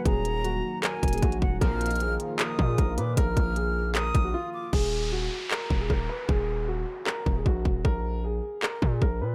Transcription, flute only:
\new Staff \with { instrumentName = "Flute" } { \time 4/4 \key ees \minor \tempo 4 = 154 bes''2 aes''4. ges''8 | f'''2 ees'''4. d'''8 | f'''2 ees'''4. d'''8 | r1 |
r1 | r1 | }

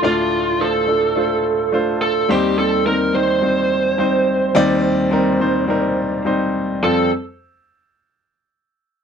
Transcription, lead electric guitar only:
\new Staff \with { instrumentName = "Lead electric guitar" } { \time 4/4 \key f \mixolydian \tempo 4 = 106 f'4 a'2~ a'8 a'8 | g'8 a'8 bes'8 c''2~ c''8~ | c''2. r4 | a'8 r2. r8 | }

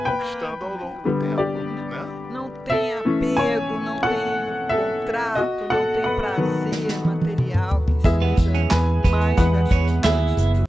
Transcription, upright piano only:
<<
  \new Staff \with { instrumentName = "Upright piano" } { \time 4/4 \key e \major \tempo 4 = 90 <b' g''>2 <g' d''>4. r8 | <a' e''>4 <cis'' gis''>4 <a' fis''>4 <a' e''>4 | <fis' dis''>8 <a' fis''>8 <b' fis''>2~ <b' fis''>8 r8 | <gis' e''>4 <b' gis''>4 <b' fis''>4 <gis' e''>4 | }
  \new Staff \with { instrumentName = "Upright piano" } { \clef bass \time 4/4 \key e \major r4. <d g b>8 r2 | r8 <e a cis'>8 r2. | r4. <dis fis b>2~ <dis fis b>8 | <gis b e'>2 <e gis b>8 r4. | }
>>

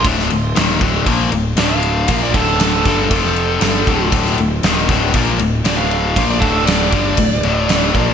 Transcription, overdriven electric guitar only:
\new Staff \with { instrumentName = "Overdriven electric guitar" } { \clef bass \time 4/4 \key d \minor \tempo 4 = 118 <d, a, d>8 <d, a,>8 <ees, bes, ees>8 <d, a, d>8 <bes, f bes>8 <d, a,>8 <d, a, d>4 | <bes, f bes>8 <d, a, d>4 <g, d g>8 <f, c f>4 <g, d g>8 <d, a, d>8 | <d, a, d>8 <d, a,>8 <ees, bes, ees>8 <d, a, d>8 <bes, f bes>8 <d, a,>8 <d, a, d>4 | <bes, f bes>8 <d, a, d>4 <g, d g>8 <d, a,>8 <d, a, d>4 <bes, f bes>8 | }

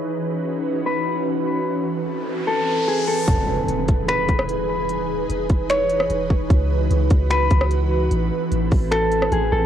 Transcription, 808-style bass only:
\new Staff \with { instrumentName = "808-style bass" } { \clef bass \time 4/4 \key e \major \tempo 4 = 149 r1 | r1 | e,,4 e,,8 e,,4 e,,4.~ | e,,4 e,,8 e,,4. e,,8 e,,8 |
cis,4 cis,8 cis,4 cis,4. | a,,8 r8 a,,8 a,,4. a,,8 a,,8 | }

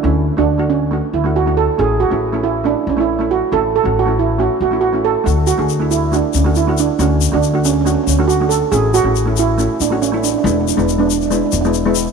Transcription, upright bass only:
\new Staff \with { instrumentName = "Upright bass" } { \clef bass \time 4/4 \key a \major \tempo 4 = 138 d,8. d,4.~ d,16 d,4. | a,,8. a,,4.~ a,,16 a,,4. | a,,8. a,,4.~ a,,16 a,,4. | d,8. d,4.~ d,16 d,4. |
d,8. d,4.~ d,16 d,4. | a,,8. a,,4.~ a,,16 a,,4. | e,,8. e,,4.~ e,,16 e,,4. | }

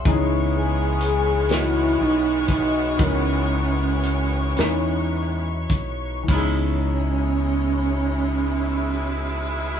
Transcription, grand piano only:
\new Staff \with { instrumentName = "Grand piano" } { \time 6/8 \key cis \minor \tempo 4. = 37 <e b cis' dis' gis'>4. <e b cis' fis' dis''>4. | <e b cis' dis' ais' b'>4. <e b cis' dis' b'>4. | <e b cis' dis' gis'>2. | }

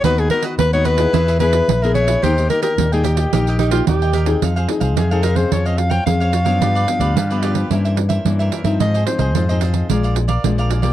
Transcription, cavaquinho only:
\new Staff \with { instrumentName = "Cavaquinho" } { \time 4/4 \key ees \mixolydian \tempo 4 = 110 <fis' b' dis'' fis''>8 <fis' b' dis'' fis''>16 <fis' b' dis'' fis''>16 r16 <b' dis'' fis''>16 <fis' b' dis'' fis''>16 <b' dis'' fis''>16 <e' gis' b' e''>16 <e' gis' b' e''>16 <e' gis' b' e''>8. <gis' b' e''>16 <e' gis' b' e''>16 <gis' b' e''>16 | <g' bes' ees'' g''>8 <g' bes' ees'' g''>16 <g' bes' ees'' g''>16 r16 <bes' ees'' g''>16 <g' bes' ees'' g''>16 <bes' ees'' g''>16 <g' bes' ees'' g''>16 <g' bes' ees'' g''>16 <g' bes' ees'' g''>8. <bes' ees'' g''>16 <g' bes' ees'' g''>16 <bes' ees'' g''>16 | \key f \minor <ees' aes' c'' f''>16 <aes' c'' f''>16 r16 <aes' c'' f''>16 <ees' aes' c'' f''>16 <aes' c'' f''>16 <ees' aes' c'' f''>8 <f' c'' des'' f''>16 <c'' des'' f''>16 r16 <c'' des'' f''>8 <c'' des'' f''>16 <f' c'' des'' f''>16 <c'' des'' f''>16 | <f' g' b' d''>16 <g' b' d''>16 r16 <g' b' d''>16 <f' g' b' d''>16 <g' b' d''>16 <f' g' b' d''>8 <e' bes' c'' e''>16 <bes' c'' e''>16 r16 <bes' c'' e''>8 <bes' c'' e''>16 <e' bes' c'' e''>16 <bes' c'' e''>16 |
<f' aes' c'' ees''>16 <aes' c'' ees''>16 r16 <aes' c'' ees''>16 <f' aes' c'' ees''>16 <aes' c'' ees''>16 <f' aes' c'' ees''>8 <aes' bes' d'' f''>16 <bes' d'' f''>16 r16 <bes' d'' f''>8 <bes' d'' f''>16 <aes' bes' d'' f''>16 <bes' d'' f''>16 | }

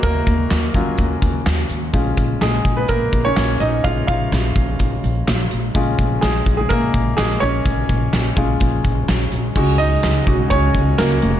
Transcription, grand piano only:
\new Staff \with { instrumentName = "Grand piano" } { \time 4/4 \key bes \phrygian \tempo 4 = 126 << { <bes bes'>2.~ <bes bes'>8 r8 | r4 <aes aes'>8. <ces' ces''>16 <bes bes'>8. <des' des''>8. <ees' ees''>8 | f''8 <f' f''>2 r4. | r4 <aes aes'>8. <aes aes'>16 <bes bes'>4 <aes aes'>8 <des' des''>8~ |
<des' des''>2. r4 | r8 <ees' ees''>4. <des' des''>4 <bes bes'>4 | } \\ { r4. <ges des' f'>4. r4 | <aes des' f'>8 r2. r8 | <aes des' f'>4. r2 r8 | <aes des' f'>1 |
r4. <aes des' f'>2~ <aes des' f'>8 | <aes des' ges'>8 r4 <aes des' ges'>8 r2 | } >> }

